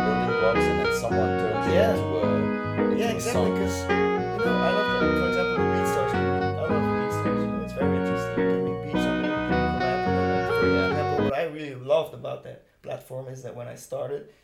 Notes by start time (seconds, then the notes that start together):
Already playing: F#3 F#4 F#5
0.00 B1 B3 D#4 F#4 B4 D#5 D#6
0.28 A#4
0.41 B1
0.54 D#2 F#3 B3 D#4 F#4 G#4 B4
0.82 B1 A#4
1.10 F#1 F#3 A#3 C#4 F#4 A#4 C#5 C#6
1.38 A#1
1.52 A#1 C#4
1.66 F#1 F#3 A#3 C#4 F#4 A#4
1.94 G1 D#4
2.22 G#1 G#3 B3 D#4 G#4 B4 D#5 G#5 D#6
2.64 G#1
2.78 G#3 B3 D#4 G#4 A#4 B4
2.92 muted fingered electric bass stroke
3.06 A#1
3.33 F#1 F#3 A#3 C#4 F#4 A#4 C#5 F#5 C#6
3.62 F1
3.89 F#3 A#3 C#4 F#4 G#4 A#4
4.17 A#1 F#4
4.38 A#4
4.45 B1 F#3 B3 D#4 F#4 B4 D#5 D#6
4.88 B1
5.00 D#2 F#3 B3 D#4 F#4 A#4 B4 D#5
5.29 B1
5.57 F#1 F#3 A#3 C#4 F#4 G#4 A#4 C#5 C#6
5.86 A#1
6.00 A#1
6.13 F#1 F#3 A#3 C#4 F#4 A#4
6.41 G1 F#4
6.63 A#4
6.69 G#1 G#3 B3 D#4 G#4 B4 D#5 G#5 D#6
7.11 G#1
7.25 A#1 G#3 B3 D#4 G#4 B4
7.54 B1
7.81 F#1 F#3 A#3 C#4 F#4 A#4 C#5 F#5 C#6
7.96 muted fingered electric bass stroke
8.10 A#1
8.36 F#3 A#3 C#4 F#4 A#4
8.66 A#1
8.93 B1 F#3 B3 D#4 F#4 B4 D#5 F#5 D#6
9.23 D#4
9.36 B1
9.49 D#2 F#3 B3 D#4 F#4 B4
9.78 B1 F#4
10.05 F#1 F#3 A#3 C#4 F#4 A#4 C#5 F#5 C#6
10.34 A#1
10.48 A#1 A#4
10.61 F#1 F#3 A#3 C#4 F#4 A#4
10.91 G1 F#4
11.17 G#1 G#3 B3 D#4 G#4 B4 D#5 G#5 D#6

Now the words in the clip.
Building blocks, and then someone turns it Yeah. into a into yeah, exactly. Because you know, I love the, for example, the BeatStars community. I love Mm. BeatStars. You know, it's very interesting. You can make beats on there. You can do collab. You know, like for Yeah. example, what I really loved about that platform is that when I started,